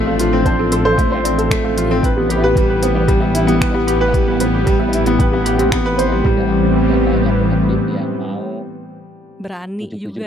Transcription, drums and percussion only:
0.19 closed hi-hat
0.45 kick, closed hi-hat
0.72 closed hi-hat
0.98 kick, closed hi-hat
1.25 closed hi-hat
1.39 closed hi-hat
1.51 finger snap, kick, closed hi-hat
1.78 closed hi-hat
2.03 kick, closed hi-hat
2.30 closed hi-hat
2.56 kick, closed hi-hat
2.83 closed hi-hat
3.08 kick, closed hi-hat
3.35 closed hi-hat
3.48 closed hi-hat
3.61 finger snap, kick, closed hi-hat
3.88 closed hi-hat
4.14 kick, closed hi-hat
4.40 closed hi-hat
4.67 kick, closed hi-hat
4.93 closed hi-hat
5.06 closed hi-hat
5.20 kick, closed hi-hat
5.46 closed hi-hat
5.59 closed hi-hat
5.72 finger snap, kick, closed hi-hat
5.99 closed hi-hat
6.25 kick

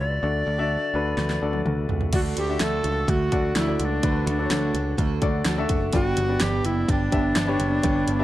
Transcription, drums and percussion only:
1.18 snare
1.30 snare
1.53 high tom
1.66 mid tom
1.89 floor tom
2.01 floor tom
2.13 kick, closed hi-hat, crash
2.37 closed hi-hat
2.60 snare, closed hi-hat
2.84 closed hi-hat
3.08 kick, closed hi-hat
3.32 kick, closed hi-hat
3.55 snare, closed hi-hat
3.80 closed hi-hat
4.03 kick, closed hi-hat
4.27 closed hi-hat
4.51 snare, closed hi-hat
4.75 closed hi-hat
4.98 kick, closed hi-hat
5.22 kick, closed hi-hat
5.45 snare, closed hi-hat
5.69 kick, closed hi-hat
5.93 kick, closed hi-hat
6.17 closed hi-hat
6.40 snare, closed hi-hat
6.65 closed hi-hat
6.89 kick, closed hi-hat
7.12 kick, closed hi-hat
7.36 snare, closed hi-hat
7.60 closed hi-hat
7.83 kick, closed hi-hat
8.08 closed hi-hat

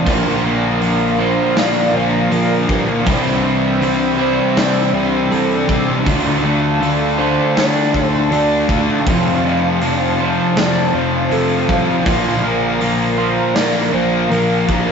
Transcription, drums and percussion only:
0.06 kick, open hi-hat
0.82 open hi-hat
1.57 snare, open hi-hat
2.32 open hi-hat
2.69 kick
3.06 kick, open hi-hat
3.27 snare
3.82 open hi-hat
4.57 snare, open hi-hat
5.32 open hi-hat
5.69 kick
6.06 kick, open hi-hat
6.83 open hi-hat
7.57 snare, open hi-hat
7.94 kick
8.32 open hi-hat
8.69 kick
9.07 kick, open hi-hat
9.82 open hi-hat
10.57 snare, open hi-hat
11.32 open hi-hat
11.69 kick
12.06 kick, open hi-hat
12.81 open hi-hat
13.56 snare, open hi-hat
14.32 open hi-hat
14.69 kick

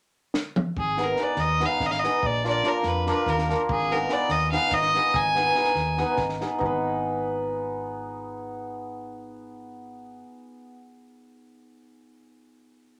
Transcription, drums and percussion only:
0.34 snare
0.56 mid tom
0.77 kick
0.97 snare
1.16 snare
1.36 snare
1.60 snare
1.80 kick, snare
1.91 snare
2.04 snare
2.23 kick
2.45 snare
2.64 snare
2.83 snare
3.06 snare
3.26 kick, snare
3.38 snare
3.50 snare
3.69 kick
3.91 snare
4.09 snare
4.29 snare
4.52 snare
4.70 kick, snare
4.82 snare
4.94 snare
5.14 kick
5.36 snare
5.55 snare
5.64 snare
5.75 snare
5.97 snare
6.16 kick, snare
6.29 snare
6.41 snare
6.61 kick

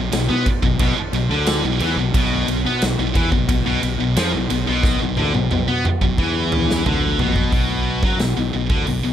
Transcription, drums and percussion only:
0.12 snare, ride
0.46 kick, ride
0.63 kick
0.79 kick, ride
1.13 ride
1.47 snare, ride
1.80 ride
2.14 kick, ride
2.48 ride
2.82 snare, ride
3.15 kick, ride
3.32 kick
3.49 kick, ride
3.83 ride
4.17 snare, ride
4.50 ride
4.83 kick, snare
5.17 high tom
5.34 high tom
5.51 mid tom
5.85 mid tom
6.01 kick
6.18 kick
6.52 mid tom
6.71 snare
6.86 floor tom
7.19 floor tom
7.36 kick
7.52 kick, open hi-hat
8.03 kick
8.19 snare, open hi-hat
8.70 kick
8.87 open hi-hat

